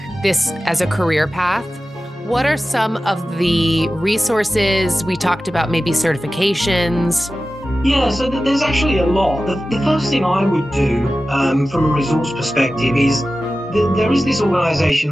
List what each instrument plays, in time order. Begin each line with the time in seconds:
Already playing: harp F#2 C#3 A#3 C#4 F#4
0.10 double bass section G1, harp G2, cello section G2, violin section G5
0.27 harp G3
0.45 harp A#3, viola section A#3 C#4, violin section D#4 A#4
0.63 harp D#4, violin section F5
0.81 double bass section G#1, harp G#2, cello section G#2, viola section F#3 C4, violin section D#4 G#4 D#5
1.00 harp C4 F#4
1.18 double bass section C#2, harp C#3, cello section C#3, violin section C#5
1.36 harp G#3
1.55 viola section C#3, harp C#4, violin section F4 G#4
1.76 harp G#4
1.94 viola section F3, violin section F4 G#4, harp F4
2.14 harp C#4
2.31 double bass section C#2, cello section C#3, harp C#3, viola section G#3
2.51 harp G#3
2.68 viola section F3, harp C#4, violin section F4 G#4
2.89 harp G#4
3.06 harp F4, violin section F4 G#4, cor anglais C#5, flute section C#6
3.25 viola section A#3, harp C#4
3.41 double bass section G#1, cello section G#2, harp G#2, cor anglais D#5, flute section D#6
3.61 harp D#3
3.78 viola section G#3, french horn section G#3 C4, bassoon C4, harp C4, violin section C4 D#4, clarinet D#4, cor anglais C5, flute section C6
3.96 harp G#4, cor anglais A#4, flute section A#5
4.14 viola section G#3, french horn section G#3, bassoon C4, violin section C4 D#4, clarinet D#4, harp D#4, cor anglais G#4, flute section G#5
4.18 french horn section C4
4.33 harp C4
4.48 double bass section G#1, cello section G#2, harp G#2, cor anglais C5, flute section C6
4.66 harp D#3
4.83 viola section G#3, french horn section G#3 C4, violin section C4 D#4, bassoon C4, clarinet D#4, cor anglais A#4, flute section A#5
5.02 harp G#4
5.19 french horn section G#3 C4, viola section G#3, violin section C4 D#4, bassoon C4, harp D#4, clarinet D#4, cor anglais G#4, flute section G#5
5.36 harp C4, cor anglais C5, flute section C6
5.54 double bass section A#1, cello section A#2, harp A#2
5.71 harp A#3
5.87 bassoon G3, viola section G3, french horn section G3 D#4, violin section C#4 D#4, harp C#4, clarinet D#4, cor anglais A#4, flute section A#5
6.07 harp G4, cor anglais G#4, flute section G#5
6.25 bassoon G3, viola section G3, french horn section G3 D#4, violin section C#4 D#4, harp D#4, clarinet D#4, cor anglais G4, flute section G5
6.42 harp C#4, cor anglais G#4, flute section G#5
6.59 double bass section A#1, harp A#2, cello section A#2, cor anglais A#4, flute section A#5
6.76 harp A#3, cor anglais G#4, flute section G#5
6.94 bassoon G3, viola section G3, french horn section G3 D#4, harp C#4, violin section C#4 D#4, clarinet D#4, cor anglais G4, flute section G5
7.11 cor anglais F4, harp G4, flute section F5
7.29 bassoon G3, french horn section G3 D#4, viola section G3, violin section C#4 D#4, clarinet D#4, harp D#4, cor anglais C5, flute section C6
7.46 harp C#4
7.62 double bass section C2, harp C3, cello section C3, cor anglais A#4, flute section A#5
7.79 harp C4
7.88 cor anglais G#4, flute section G#5
7.96 viola section G#3, french horn section G#3 D#4, bassoon G#3, violin section C4 D#4, harp D#4, clarinet D#4, cor anglais C5, flute section C6
8.15 harp G#4
8.33 bassoon G#3, viola section G#3, french horn section G#3 D#4, violin section C4 D#4, harp D#4, clarinet D#4, cor anglais A#4, flute section A#5
8.51 harp G#3
8.67 double bass section C2, cello section C3, harp C3, cor anglais G#4, flute section G#5
8.83 harp C4, cor anglais G4, flute section G5
9.01 bassoon G#3, viola section G#3, french horn section G#3 D#4, violin section C4 D#4, clarinet D#4, harp D#4, cor anglais G#4, flute section G#5
9.20 harp G#4
9.36 viola section G#3, bassoon G#3, french horn section G#3 D#4, violin section C4 D#4, clarinet D#4, harp D#4, cor anglais G4, flute section G5
9.55 harp G#3
9.70 double bass section C#2, harp C#3, cello section C#3, cor anglais F4, flute section F5
9.87 harp G#3
10.04 viola section F3, violin section G#3 F4, bassoon G#3, french horn section G#3 F4, clarinet F4, harp F4, cor anglais G#4, flute section G#5
10.22 harp C#5
10.38 viola section F3, violin section G#3 F4, bassoon G#3, french horn section G#3 F4, clarinet F4, harp G#4, cor anglais A#4, flute section A#5
10.55 harp F4
10.71 double bass section C#2, cello section C#3, harp C#3, cor anglais G#4, flute section G#5
10.88 harp G#3
11.04 viola section F3, bassoon G#3, violin section G#3 F4, french horn section G#3 F4, harp F4, clarinet F4, cor anglais C#5, flute section C#6
11.23 harp C#5
11.40 viola section F3, bassoon G#3, french horn section G#3 F4, violin section G#3 F4, clarinet F4, harp G#4
11.57 harp F4
11.72 double bass section A#1, cello section A#2, harp A#2, bassoon A#3, clarinet F4, cor anglais C5, flute section C6
11.89 harp F3
12.05 viola section F3, bassoon A#3, french horn section A#3 F4, violin section A#3 F4, harp C#4, clarinet F4, cor anglais A#4, flute section A#5
12.24 harp A#4
12.41 viola section F3, violin section A#3 F4, french horn section A#3 F4, harp F4, cor anglais D#5, flute section D#6
12.59 harp C#4
12.74 double bass section A#1, harp A#2, cello section A#2, bassoon A#3, clarinet F4, cor anglais C#5, flute section C#6
12.91 harp F3
13.06 viola section F3, french horn section A#3 F4, violin section A#3 F4, harp C#4
13.23 harp A#4, cor anglais F5, flute section F6
13.40 viola section F3, violin section A#3 F4, french horn section A#3 F4, harp F4, cor anglais D#5, flute section D#6
13.57 harp C#4
13.72 double bass section F#1, harp F#2, cello section F#2, bassoon A#3, clarinet F4, cor anglais C#5, flute section C#6
13.89 harp C#3
14.06 viola section F#3, violin section A#3 F4, french horn section A#3 F4, harp C#4
14.23 harp A#4, cor anglais C5, flute section C6
14.41 viola section F#3, violin section A#3 F4, bassoon A#3, french horn section A#3 F4, harp F4, clarinet F4, cor anglais A#4, flute section A#5
14.59 harp C#4
14.74 double bass section F#1, harp F#2, cello section F#2, bassoon A#3, clarinet F4, cor anglais C#5, flute section C#6